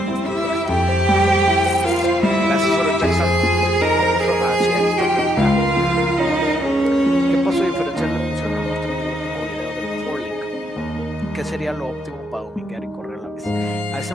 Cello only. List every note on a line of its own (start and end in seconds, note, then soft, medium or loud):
0.00 0.28 C4 loud
0.26 0.69 E4 loud
0.68 1.85 G4 loud
1.84 2.22 F4 loud
2.22 3.00 E4 loud
3.02 3.83 G#4 loud
3.81 4.22 A#4 loud
4.21 4.99 G#4 loud
4.98 5.39 G4 loud
5.37 6.19 F4 loud
6.18 6.61 D#4 loud
6.62 7.53 C#4 loud
7.51 7.95 F4 loud
7.96 12.05 D#4 medium
13.44 14.13 F3 medium